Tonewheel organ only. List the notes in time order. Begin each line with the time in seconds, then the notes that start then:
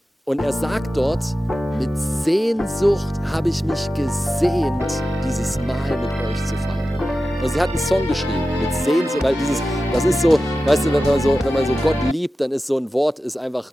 4.81 G3 C4 E4 A#4
5.91 A4 C5
6.09 C5 E5
6.27 E5 G5
6.47 C5 E5
6.83 A4 C5
7.01 F3 A#3 D4 A#4
8.10 F3 C4 D#4 A4
8.49 A5
8.65 F5
8.85 D#5
9.20 F3 A#3 C#4 A#4
9.27 D4
10.30 F#3 C4 D4 A4
11.40 F3 A#3 D4 F4
11.47 G4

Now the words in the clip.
Und er sagt dort, mit Sehnsucht habe ich mich gesehnt, dieses Mahl mit euch zu feiern. Und sie hat einen Song geschrieben mit Sehnsucht, weil dieses, das ist so, weißt du, wenn man so, wenn man so Gott liebt, dann ist so ein Wort, ist einfach,